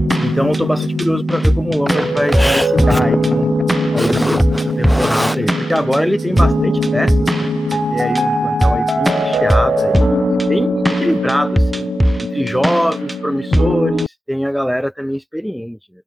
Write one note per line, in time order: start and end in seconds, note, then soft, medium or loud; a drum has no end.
0.00 2.73 D#3 medium
0.00 2.74 G#3 medium
0.00 2.76 B3 medium
0.00 2.77 F#4 medium
0.10 finger snap medium
0.10 snare loud
0.10 closed hi-hat medium
0.10 shaker medium
0.53 closed hi-hat medium
0.53 shaker soft
0.81 shaker soft
0.99 closed hi-hat medium
0.99 shaker medium
1.29 snare soft
1.44 kick medium
1.44 closed hi-hat medium
1.44 shaker soft
1.72 closed hi-hat soft
1.89 2.33 G#4 soft
1.89 2.32 B4 medium
1.89 finger snap medium
1.89 snare loud
1.89 closed hi-hat medium
1.89 shaker medium
2.17 closed hi-hat soft
2.33 2.60 C#5 medium
2.33 kick loud
2.33 closed hi-hat medium
2.33 shaker medium
2.61 2.82 G#4 medium
2.61 3.04 B4 medium
2.61 shaker medium
2.75 6.31 D#3 medium
2.75 6.32 A3 medium
2.75 6.33 B3 medium
2.75 kick loud
2.75 closed hi-hat medium
2.75 shaker medium
2.81 6.34 C#4 medium
2.81 6.35 G#4 medium
3.24 closed hi-hat medium
3.24 shaker soft
3.68 finger snap loud
3.68 snare loud
3.68 closed hi-hat medium
3.68 shaker medium
4.12 closed hi-hat medium
4.12 shaker soft
4.39 kick medium
4.39 shaker soft
4.58 closed hi-hat medium
4.58 shaker medium
4.84 kick loud
4.84 snare soft
5.02 closed hi-hat medium
5.02 shaker soft
5.31 closed hi-hat soft
5.47 finger snap medium
5.47 snare loud
5.47 closed hi-hat medium
5.47 shaker medium
5.76 closed hi-hat soft
5.92 closed hi-hat medium
5.92 shaker medium
6.19 shaker soft
6.35 9.90 D#3 medium
6.35 9.91 A3 medium
6.35 9.92 B3 medium
6.35 kick loud
6.35 closed hi-hat medium
6.35 shaker medium
6.41 9.93 C#4 medium
6.41 9.04 G#4 medium
6.82 closed hi-hat medium
6.82 shaker soft
7.08 kick medium
7.08 shaker medium
7.26 finger snap medium
7.26 snare loud
7.26 closed hi-hat medium
7.26 shaker medium
7.70 7.97 G#5 medium
7.70 closed hi-hat medium
7.70 shaker soft
7.98 8.16 F#5 medium
7.98 shaker soft
8.15 8.59 G#5 medium
8.15 closed hi-hat medium
8.15 shaker medium
8.60 8.86 F#5 medium
8.60 kick medium
8.60 closed hi-hat medium
8.60 shaker soft
8.87 9.05 E5 medium
8.87 closed hi-hat soft
8.87 shaker soft
9.05 9.32 A4 medium
9.05 9.31 C#5 medium
9.05 9.32 D#5 medium
9.05 finger snap medium
9.05 snare loud
9.05 closed hi-hat medium
9.05 shaker medium
9.33 9.76 B4 medium
9.33 9.75 D#5 medium
9.33 closed hi-hat soft
9.50 9.76 C#5 medium
9.50 kick medium
9.50 closed hi-hat medium
9.50 shaker medium
9.77 10.00 A4 medium
9.77 10.20 C#5 medium
9.77 shaker soft
9.93 13.48 F#3 medium
9.93 13.50 B3 medium
9.93 kick loud
9.93 closed hi-hat medium
9.98 13.51 D4 medium
9.98 13.52 A4 medium
10.40 closed hi-hat medium
10.85 finger snap medium
10.85 snare loud
10.85 closed hi-hat medium
11.29 closed hi-hat medium
11.56 kick medium
11.73 closed hi-hat medium
12.00 kick medium
12.00 snare soft
12.20 closed hi-hat medium
12.47 closed hi-hat soft
12.64 finger snap medium
12.64 snare loud
12.64 closed hi-hat medium
12.92 closed hi-hat soft
13.09 closed hi-hat medium
13.51 14.06 E3 medium
13.51 14.06 B3 medium
13.51 kick loud
13.51 closed hi-hat medium
13.57 14.06 D#4 medium
13.57 14.06 G#4 medium
13.99 closed hi-hat medium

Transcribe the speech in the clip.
Então eu tô bastante curioso para ver como o Lampard vai, vai se dar aí no, temporada aí. Porque agora ele tem bastante peças, né? Vai ter aí um plantel aí bem recheado aí, e bem equilibrado, assim, entre jovens, promissores, tem a galera também experiente, né?